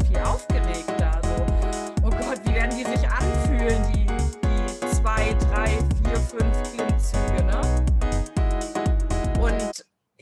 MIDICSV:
0, 0, Header, 1, 5, 480
1, 0, Start_track
1, 0, Tempo, 491803
1, 486, Time_signature, 4, 2, 24, 8
1, 9491, End_track
2, 0, Start_track
2, 0, Title_t, "Ambient pad"
2, 0, Program_c, 0, 92
2, 0, Note_on_c, 0, 63, 88
2, 0, Note_on_c, 0, 73, 82
2, 0, Note_on_c, 0, 80, 83
2, 487, Note_on_c, 0, 66, 76
2, 647, Note_on_c, 0, 75, 79
2, 1260, Note_off_c, 0, 73, 0
2, 1261, Note_off_c, 0, 63, 0
2, 2405, Note_on_c, 0, 68, 76
2, 3085, Note_off_c, 0, 66, 0
2, 3085, Note_off_c, 0, 80, 0
2, 4088, Note_on_c, 0, 65, 90
2, 4570, Note_on_c, 0, 73, 74
2, 4592, Note_on_c, 0, 83, 74
2, 4859, Note_off_c, 0, 75, 0
2, 4860, Note_off_c, 0, 68, 0
2, 6007, Note_on_c, 0, 63, 80
2, 6383, Note_on_c, 0, 80, 81
2, 6884, Note_off_c, 0, 65, 0
2, 6884, Note_off_c, 0, 83, 0
2, 8164, Note_on_c, 0, 66, 86
2, 8351, Note_on_c, 0, 75, 88
2, 8941, Note_off_c, 0, 63, 0
2, 8941, Note_off_c, 0, 73, 0
2, 9491, Note_off_c, 0, 66, 0
2, 9491, Note_off_c, 0, 75, 0
2, 9491, Note_off_c, 0, 80, 0
2, 9491, End_track
3, 0, Start_track
3, 0, Title_t, "Grand piano"
3, 0, Program_c, 1, 0
3, 141, Note_on_c, 1, 59, 85
3, 142, Note_on_c, 1, 63, 79
3, 142, Note_on_c, 1, 68, 77
3, 142, Note_on_c, 1, 75, 97
3, 267, Note_off_c, 1, 59, 0
3, 267, Note_off_c, 1, 63, 0
3, 267, Note_off_c, 1, 68, 0
3, 267, Note_off_c, 1, 75, 0
3, 484, Note_on_c, 1, 64, 81
3, 485, Note_on_c, 1, 56, 89
3, 485, Note_on_c, 1, 66, 79
3, 485, Note_on_c, 1, 75, 100
3, 710, Note_off_c, 1, 56, 0
3, 710, Note_off_c, 1, 64, 0
3, 710, Note_off_c, 1, 66, 0
3, 710, Note_off_c, 1, 75, 0
3, 861, Note_on_c, 1, 56, 84
3, 861, Note_on_c, 1, 64, 81
3, 861, Note_on_c, 1, 66, 83
3, 861, Note_on_c, 1, 75, 96
3, 987, Note_off_c, 1, 56, 0
3, 987, Note_off_c, 1, 64, 0
3, 987, Note_off_c, 1, 66, 0
3, 987, Note_off_c, 1, 75, 0
3, 1205, Note_on_c, 1, 56, 83
3, 1205, Note_on_c, 1, 64, 77
3, 1205, Note_on_c, 1, 66, 76
3, 1206, Note_on_c, 1, 75, 90
3, 1549, Note_off_c, 1, 56, 0
3, 1549, Note_off_c, 1, 64, 0
3, 1549, Note_off_c, 1, 66, 0
3, 1549, Note_off_c, 1, 75, 0
3, 1582, Note_on_c, 1, 56, 67
3, 1582, Note_on_c, 1, 66, 64
3, 1582, Note_on_c, 1, 75, 75
3, 1583, Note_on_c, 1, 64, 62
3, 1802, Note_off_c, 1, 56, 0
3, 1802, Note_off_c, 1, 64, 0
3, 1802, Note_off_c, 1, 66, 0
3, 1802, Note_off_c, 1, 75, 0
3, 2062, Note_on_c, 1, 56, 85
3, 2062, Note_on_c, 1, 64, 81
3, 2062, Note_on_c, 1, 76, 95
3, 2063, Note_on_c, 1, 66, 79
3, 2187, Note_off_c, 1, 56, 0
3, 2187, Note_off_c, 1, 64, 0
3, 2187, Note_off_c, 1, 76, 0
3, 2188, Note_off_c, 1, 66, 0
3, 2405, Note_on_c, 1, 68, 80
3, 2405, Note_on_c, 1, 75, 101
3, 2406, Note_on_c, 1, 58, 88
3, 2406, Note_on_c, 1, 66, 82
3, 2630, Note_off_c, 1, 58, 0
3, 2630, Note_off_c, 1, 66, 0
3, 2630, Note_off_c, 1, 68, 0
3, 2630, Note_off_c, 1, 75, 0
3, 2783, Note_on_c, 1, 58, 87
3, 2783, Note_on_c, 1, 66, 79
3, 2783, Note_on_c, 1, 68, 78
3, 2783, Note_on_c, 1, 75, 98
3, 2907, Note_off_c, 1, 58, 0
3, 2908, Note_off_c, 1, 66, 0
3, 2908, Note_off_c, 1, 68, 0
3, 2908, Note_off_c, 1, 75, 0
3, 3127, Note_on_c, 1, 58, 82
3, 3127, Note_on_c, 1, 66, 76
3, 3127, Note_on_c, 1, 68, 76
3, 3128, Note_on_c, 1, 75, 93
3, 3470, Note_off_c, 1, 58, 0
3, 3470, Note_off_c, 1, 66, 0
3, 3470, Note_off_c, 1, 68, 0
3, 3470, Note_off_c, 1, 75, 0
3, 3503, Note_on_c, 1, 58, 71
3, 3503, Note_on_c, 1, 68, 66
3, 3504, Note_on_c, 1, 66, 65
3, 3504, Note_on_c, 1, 75, 74
3, 3722, Note_off_c, 1, 68, 0
3, 3723, Note_off_c, 1, 58, 0
3, 3723, Note_off_c, 1, 66, 0
3, 3723, Note_off_c, 1, 75, 0
3, 3982, Note_on_c, 1, 68, 79
3, 3983, Note_on_c, 1, 58, 87
3, 3983, Note_on_c, 1, 66, 80
3, 3983, Note_on_c, 1, 78, 98
3, 4074, Note_off_c, 1, 58, 0
3, 4074, Note_off_c, 1, 66, 0
3, 4074, Note_off_c, 1, 68, 0
3, 4074, Note_off_c, 1, 78, 0
3, 4326, Note_on_c, 1, 65, 81
3, 4327, Note_on_c, 1, 59, 88
3, 4327, Note_on_c, 1, 68, 81
3, 4327, Note_on_c, 1, 73, 102
3, 4551, Note_off_c, 1, 59, 0
3, 4551, Note_off_c, 1, 65, 0
3, 4551, Note_off_c, 1, 68, 0
3, 4551, Note_off_c, 1, 73, 0
3, 4704, Note_on_c, 1, 59, 89
3, 4704, Note_on_c, 1, 65, 80
3, 4704, Note_on_c, 1, 68, 82
3, 4704, Note_on_c, 1, 73, 98
3, 4828, Note_off_c, 1, 59, 0
3, 4828, Note_off_c, 1, 65, 0
3, 4828, Note_off_c, 1, 68, 0
3, 4828, Note_off_c, 1, 73, 0
3, 5048, Note_on_c, 1, 59, 83
3, 5048, Note_on_c, 1, 65, 77
3, 5048, Note_on_c, 1, 68, 79
3, 5048, Note_on_c, 1, 73, 94
3, 5391, Note_off_c, 1, 59, 0
3, 5391, Note_off_c, 1, 65, 0
3, 5391, Note_off_c, 1, 68, 0
3, 5391, Note_off_c, 1, 73, 0
3, 5424, Note_on_c, 1, 59, 70
3, 5424, Note_on_c, 1, 65, 62
3, 5424, Note_on_c, 1, 68, 64
3, 5424, Note_on_c, 1, 73, 75
3, 5643, Note_off_c, 1, 59, 0
3, 5643, Note_off_c, 1, 65, 0
3, 5643, Note_off_c, 1, 68, 0
3, 5643, Note_off_c, 1, 73, 0
3, 5903, Note_on_c, 1, 59, 87
3, 5903, Note_on_c, 1, 65, 83
3, 5903, Note_on_c, 1, 68, 80
3, 5903, Note_on_c, 1, 75, 97
3, 5994, Note_off_c, 1, 59, 0
3, 5994, Note_off_c, 1, 65, 0
3, 5994, Note_off_c, 1, 68, 0
3, 5994, Note_off_c, 1, 75, 0
3, 6247, Note_on_c, 1, 63, 84
3, 6247, Note_on_c, 1, 68, 84
3, 6247, Note_on_c, 1, 73, 101
3, 6248, Note_on_c, 1, 59, 92
3, 6471, Note_off_c, 1, 59, 0
3, 6471, Note_off_c, 1, 63, 0
3, 6471, Note_off_c, 1, 68, 0
3, 6471, Note_off_c, 1, 73, 0
3, 6624, Note_on_c, 1, 59, 92
3, 6624, Note_on_c, 1, 63, 83
3, 6624, Note_on_c, 1, 68, 81
3, 6624, Note_on_c, 1, 73, 99
3, 6748, Note_off_c, 1, 59, 0
3, 6748, Note_off_c, 1, 63, 0
3, 6748, Note_off_c, 1, 68, 0
3, 6748, Note_off_c, 1, 73, 0
3, 6966, Note_on_c, 1, 63, 76
3, 6966, Note_on_c, 1, 73, 91
3, 6967, Note_on_c, 1, 59, 84
3, 6967, Note_on_c, 1, 68, 76
3, 7310, Note_off_c, 1, 59, 0
3, 7310, Note_off_c, 1, 63, 0
3, 7310, Note_off_c, 1, 68, 0
3, 7310, Note_off_c, 1, 73, 0
3, 7343, Note_on_c, 1, 59, 71
3, 7343, Note_on_c, 1, 63, 66
3, 7343, Note_on_c, 1, 68, 67
3, 7343, Note_on_c, 1, 73, 79
3, 7562, Note_off_c, 1, 59, 0
3, 7562, Note_off_c, 1, 63, 0
3, 7562, Note_off_c, 1, 68, 0
3, 7562, Note_off_c, 1, 73, 0
3, 7822, Note_on_c, 1, 59, 87
3, 7822, Note_on_c, 1, 63, 81
3, 7822, Note_on_c, 1, 68, 82
3, 7822, Note_on_c, 1, 75, 97
3, 7947, Note_off_c, 1, 59, 0
3, 7947, Note_off_c, 1, 63, 0
3, 7947, Note_off_c, 1, 68, 0
3, 7947, Note_off_c, 1, 75, 0
3, 8166, Note_on_c, 1, 56, 90
3, 8166, Note_on_c, 1, 64, 84
3, 8166, Note_on_c, 1, 66, 86
3, 8166, Note_on_c, 1, 75, 101
3, 8391, Note_off_c, 1, 56, 0
3, 8391, Note_off_c, 1, 64, 0
3, 8391, Note_off_c, 1, 66, 0
3, 8391, Note_off_c, 1, 75, 0
3, 8543, Note_on_c, 1, 56, 90
3, 8543, Note_on_c, 1, 64, 79
3, 8543, Note_on_c, 1, 66, 83
3, 8543, Note_on_c, 1, 75, 94
3, 8668, Note_off_c, 1, 56, 0
3, 8668, Note_off_c, 1, 64, 0
3, 8668, Note_off_c, 1, 66, 0
3, 8668, Note_off_c, 1, 75, 0
3, 8887, Note_on_c, 1, 56, 86
3, 8887, Note_on_c, 1, 64, 74
3, 8887, Note_on_c, 1, 66, 77
3, 8887, Note_on_c, 1, 75, 92
3, 9230, Note_off_c, 1, 56, 0
3, 9230, Note_off_c, 1, 64, 0
3, 9230, Note_off_c, 1, 66, 0
3, 9230, Note_off_c, 1, 75, 0
3, 9262, Note_on_c, 1, 56, 70
3, 9263, Note_on_c, 1, 64, 62
3, 9263, Note_on_c, 1, 66, 62
3, 9263, Note_on_c, 1, 75, 79
3, 9482, Note_off_c, 1, 56, 0
3, 9482, Note_off_c, 1, 64, 0
3, 9482, Note_off_c, 1, 66, 0
3, 9482, Note_off_c, 1, 75, 0
3, 9491, End_track
4, 0, Start_track
4, 0, Title_t, "FM bass"
4, 0, Program_c, 2, 39
4, 0, Note_on_c, 2, 35, 94
4, 189, Note_off_c, 2, 35, 0
4, 244, Note_on_c, 2, 30, 83
4, 335, Note_off_c, 2, 30, 0
4, 1204, Note_on_c, 2, 28, 84
4, 1295, Note_off_c, 2, 28, 0
4, 1341, Note_on_c, 2, 35, 78
4, 1410, Note_off_c, 2, 35, 0
4, 1444, Note_on_c, 2, 28, 76
4, 1535, Note_off_c, 2, 28, 0
4, 2060, Note_on_c, 2, 28, 76
4, 2130, Note_off_c, 2, 28, 0
4, 2405, Note_on_c, 2, 30, 94
4, 2496, Note_off_c, 2, 30, 0
4, 3126, Note_on_c, 2, 37, 83
4, 3216, Note_off_c, 2, 37, 0
4, 3261, Note_on_c, 2, 37, 75
4, 3330, Note_off_c, 2, 37, 0
4, 3605, Note_on_c, 2, 30, 95
4, 4029, Note_off_c, 2, 30, 0
4, 4085, Note_on_c, 2, 37, 83
4, 4176, Note_off_c, 2, 37, 0
4, 5045, Note_on_c, 2, 32, 81
4, 5136, Note_off_c, 2, 32, 0
4, 5182, Note_on_c, 2, 32, 78
4, 5251, Note_off_c, 2, 32, 0
4, 5286, Note_on_c, 2, 37, 76
4, 5376, Note_off_c, 2, 37, 0
4, 5526, Note_on_c, 2, 37, 83
4, 5616, Note_off_c, 2, 37, 0
4, 5661, Note_on_c, 2, 37, 93
4, 5949, Note_off_c, 2, 37, 0
4, 6004, Note_on_c, 2, 35, 83
4, 6095, Note_off_c, 2, 35, 0
4, 6246, Note_on_c, 2, 35, 98
4, 6336, Note_off_c, 2, 35, 0
4, 6963, Note_on_c, 2, 30, 82
4, 7055, Note_off_c, 2, 30, 0
4, 7101, Note_on_c, 2, 30, 78
4, 7170, Note_off_c, 2, 30, 0
4, 7444, Note_on_c, 2, 35, 94
4, 7869, Note_off_c, 2, 35, 0
4, 7924, Note_on_c, 2, 30, 82
4, 8015, Note_off_c, 2, 30, 0
4, 8885, Note_on_c, 2, 28, 82
4, 8976, Note_off_c, 2, 28, 0
4, 9022, Note_on_c, 2, 35, 78
4, 9090, Note_off_c, 2, 35, 0
4, 9126, Note_on_c, 2, 28, 74
4, 9216, Note_off_c, 2, 28, 0
4, 9491, End_track
5, 0, Start_track
5, 0, Title_t, "Drums"
5, 4, Note_on_c, 9, 42, 61
5, 5, Note_on_c, 9, 36, 114
5, 102, Note_off_c, 9, 36, 0
5, 102, Note_off_c, 9, 42, 0
5, 142, Note_on_c, 9, 42, 36
5, 240, Note_off_c, 9, 42, 0
5, 245, Note_on_c, 9, 46, 89
5, 342, Note_off_c, 9, 46, 0
5, 382, Note_on_c, 9, 42, 36
5, 480, Note_off_c, 9, 42, 0
5, 485, Note_on_c, 9, 36, 116
5, 485, Note_on_c, 9, 42, 59
5, 582, Note_off_c, 9, 36, 0
5, 583, Note_off_c, 9, 42, 0
5, 622, Note_on_c, 9, 42, 35
5, 719, Note_off_c, 9, 42, 0
5, 725, Note_on_c, 9, 46, 103
5, 823, Note_off_c, 9, 46, 0
5, 862, Note_on_c, 9, 42, 34
5, 959, Note_off_c, 9, 42, 0
5, 965, Note_on_c, 9, 36, 117
5, 965, Note_on_c, 9, 42, 61
5, 1062, Note_off_c, 9, 36, 0
5, 1063, Note_off_c, 9, 42, 0
5, 1101, Note_on_c, 9, 42, 34
5, 1199, Note_off_c, 9, 42, 0
5, 1204, Note_on_c, 9, 46, 86
5, 1301, Note_off_c, 9, 46, 0
5, 1341, Note_on_c, 9, 36, 58
5, 1342, Note_on_c, 9, 42, 35
5, 1439, Note_off_c, 9, 36, 0
5, 1439, Note_off_c, 9, 42, 0
5, 1445, Note_on_c, 9, 36, 110
5, 1445, Note_on_c, 9, 42, 58
5, 1542, Note_off_c, 9, 36, 0
5, 1542, Note_off_c, 9, 42, 0
5, 1581, Note_on_c, 9, 42, 36
5, 1679, Note_off_c, 9, 42, 0
5, 1685, Note_on_c, 9, 46, 102
5, 1783, Note_off_c, 9, 46, 0
5, 1822, Note_on_c, 9, 42, 35
5, 1920, Note_off_c, 9, 42, 0
5, 1925, Note_on_c, 9, 36, 110
5, 1925, Note_on_c, 9, 42, 57
5, 2023, Note_off_c, 9, 36, 0
5, 2023, Note_off_c, 9, 42, 0
5, 2063, Note_on_c, 9, 42, 37
5, 2160, Note_off_c, 9, 42, 0
5, 2165, Note_on_c, 9, 46, 87
5, 2263, Note_off_c, 9, 46, 0
5, 2302, Note_on_c, 9, 42, 35
5, 2400, Note_off_c, 9, 42, 0
5, 2405, Note_on_c, 9, 36, 107
5, 2406, Note_on_c, 9, 42, 61
5, 2503, Note_off_c, 9, 36, 0
5, 2503, Note_off_c, 9, 42, 0
5, 2542, Note_on_c, 9, 42, 36
5, 2640, Note_off_c, 9, 42, 0
5, 2646, Note_on_c, 9, 46, 95
5, 2744, Note_off_c, 9, 46, 0
5, 2783, Note_on_c, 9, 42, 34
5, 2880, Note_off_c, 9, 42, 0
5, 2886, Note_on_c, 9, 36, 112
5, 2887, Note_on_c, 9, 42, 60
5, 2983, Note_off_c, 9, 36, 0
5, 2985, Note_off_c, 9, 42, 0
5, 3024, Note_on_c, 9, 42, 34
5, 3122, Note_off_c, 9, 42, 0
5, 3128, Note_on_c, 9, 46, 82
5, 3225, Note_off_c, 9, 46, 0
5, 3264, Note_on_c, 9, 42, 35
5, 3362, Note_off_c, 9, 42, 0
5, 3366, Note_on_c, 9, 36, 111
5, 3368, Note_on_c, 9, 42, 57
5, 3464, Note_off_c, 9, 36, 0
5, 3465, Note_off_c, 9, 42, 0
5, 3505, Note_on_c, 9, 42, 35
5, 3602, Note_off_c, 9, 42, 0
5, 3607, Note_on_c, 9, 46, 96
5, 3705, Note_off_c, 9, 46, 0
5, 3744, Note_on_c, 9, 42, 35
5, 3842, Note_off_c, 9, 42, 0
5, 3846, Note_on_c, 9, 36, 108
5, 3847, Note_on_c, 9, 42, 59
5, 3944, Note_off_c, 9, 36, 0
5, 3945, Note_off_c, 9, 42, 0
5, 3985, Note_on_c, 9, 42, 37
5, 4082, Note_off_c, 9, 42, 0
5, 4087, Note_on_c, 9, 46, 87
5, 4185, Note_off_c, 9, 46, 0
5, 4224, Note_on_c, 9, 42, 35
5, 4321, Note_off_c, 9, 42, 0
5, 4326, Note_on_c, 9, 36, 104
5, 4328, Note_on_c, 9, 42, 62
5, 4424, Note_off_c, 9, 36, 0
5, 4425, Note_off_c, 9, 42, 0
5, 4464, Note_on_c, 9, 42, 36
5, 4562, Note_off_c, 9, 42, 0
5, 4568, Note_on_c, 9, 46, 96
5, 4666, Note_off_c, 9, 46, 0
5, 4704, Note_on_c, 9, 42, 37
5, 4802, Note_off_c, 9, 42, 0
5, 4806, Note_on_c, 9, 36, 109
5, 4808, Note_on_c, 9, 42, 66
5, 4904, Note_off_c, 9, 36, 0
5, 4906, Note_off_c, 9, 42, 0
5, 4944, Note_on_c, 9, 42, 36
5, 5042, Note_off_c, 9, 42, 0
5, 5048, Note_on_c, 9, 46, 84
5, 5146, Note_off_c, 9, 46, 0
5, 5183, Note_on_c, 9, 36, 53
5, 5184, Note_on_c, 9, 42, 38
5, 5280, Note_off_c, 9, 36, 0
5, 5282, Note_off_c, 9, 42, 0
5, 5286, Note_on_c, 9, 36, 106
5, 5287, Note_on_c, 9, 42, 58
5, 5384, Note_off_c, 9, 36, 0
5, 5384, Note_off_c, 9, 42, 0
5, 5424, Note_on_c, 9, 42, 37
5, 5521, Note_off_c, 9, 42, 0
5, 5527, Note_on_c, 9, 46, 93
5, 5625, Note_off_c, 9, 46, 0
5, 5663, Note_on_c, 9, 42, 37
5, 5760, Note_off_c, 9, 42, 0
5, 5766, Note_on_c, 9, 36, 105
5, 5767, Note_on_c, 9, 42, 61
5, 5864, Note_off_c, 9, 36, 0
5, 5864, Note_off_c, 9, 42, 0
5, 5903, Note_on_c, 9, 42, 38
5, 6001, Note_off_c, 9, 42, 0
5, 6006, Note_on_c, 9, 46, 87
5, 6103, Note_off_c, 9, 46, 0
5, 6142, Note_on_c, 9, 42, 38
5, 6240, Note_off_c, 9, 42, 0
5, 6246, Note_on_c, 9, 36, 110
5, 6246, Note_on_c, 9, 42, 63
5, 6344, Note_off_c, 9, 36, 0
5, 6344, Note_off_c, 9, 42, 0
5, 6383, Note_on_c, 9, 42, 40
5, 6481, Note_off_c, 9, 42, 0
5, 6486, Note_on_c, 9, 46, 92
5, 6584, Note_off_c, 9, 46, 0
5, 6623, Note_on_c, 9, 42, 38
5, 6721, Note_off_c, 9, 42, 0
5, 6726, Note_on_c, 9, 36, 105
5, 6727, Note_on_c, 9, 42, 66
5, 6824, Note_off_c, 9, 36, 0
5, 6824, Note_off_c, 9, 42, 0
5, 6863, Note_on_c, 9, 42, 39
5, 6961, Note_off_c, 9, 42, 0
5, 6966, Note_on_c, 9, 46, 82
5, 7064, Note_off_c, 9, 46, 0
5, 7103, Note_on_c, 9, 42, 39
5, 7200, Note_off_c, 9, 42, 0
5, 7206, Note_on_c, 9, 36, 111
5, 7206, Note_on_c, 9, 42, 60
5, 7304, Note_off_c, 9, 36, 0
5, 7304, Note_off_c, 9, 42, 0
5, 7343, Note_on_c, 9, 42, 38
5, 7440, Note_off_c, 9, 42, 0
5, 7446, Note_on_c, 9, 46, 91
5, 7544, Note_off_c, 9, 46, 0
5, 7583, Note_on_c, 9, 42, 38
5, 7681, Note_off_c, 9, 42, 0
5, 7686, Note_on_c, 9, 36, 102
5, 7686, Note_on_c, 9, 42, 63
5, 7783, Note_off_c, 9, 36, 0
5, 7784, Note_off_c, 9, 42, 0
5, 7823, Note_on_c, 9, 42, 39
5, 7921, Note_off_c, 9, 42, 0
5, 7925, Note_on_c, 9, 46, 84
5, 8023, Note_off_c, 9, 46, 0
5, 8063, Note_on_c, 9, 42, 37
5, 8160, Note_off_c, 9, 42, 0
5, 8165, Note_on_c, 9, 42, 63
5, 8166, Note_on_c, 9, 36, 109
5, 8263, Note_off_c, 9, 36, 0
5, 8263, Note_off_c, 9, 42, 0
5, 8302, Note_on_c, 9, 42, 39
5, 8400, Note_off_c, 9, 42, 0
5, 8406, Note_on_c, 9, 46, 96
5, 8503, Note_off_c, 9, 46, 0
5, 8543, Note_on_c, 9, 42, 38
5, 8640, Note_off_c, 9, 42, 0
5, 8646, Note_on_c, 9, 36, 110
5, 8646, Note_on_c, 9, 42, 67
5, 8743, Note_off_c, 9, 36, 0
5, 8743, Note_off_c, 9, 42, 0
5, 8782, Note_on_c, 9, 42, 39
5, 8880, Note_off_c, 9, 42, 0
5, 8885, Note_on_c, 9, 46, 82
5, 8983, Note_off_c, 9, 46, 0
5, 9022, Note_on_c, 9, 36, 54
5, 9022, Note_on_c, 9, 42, 41
5, 9120, Note_off_c, 9, 36, 0
5, 9120, Note_off_c, 9, 42, 0
5, 9125, Note_on_c, 9, 42, 62
5, 9126, Note_on_c, 9, 36, 107
5, 9223, Note_off_c, 9, 36, 0
5, 9223, Note_off_c, 9, 42, 0
5, 9263, Note_on_c, 9, 42, 38
5, 9360, Note_off_c, 9, 42, 0
5, 9365, Note_on_c, 9, 46, 94
5, 9463, Note_off_c, 9, 46, 0
5, 9491, End_track
0, 0, End_of_file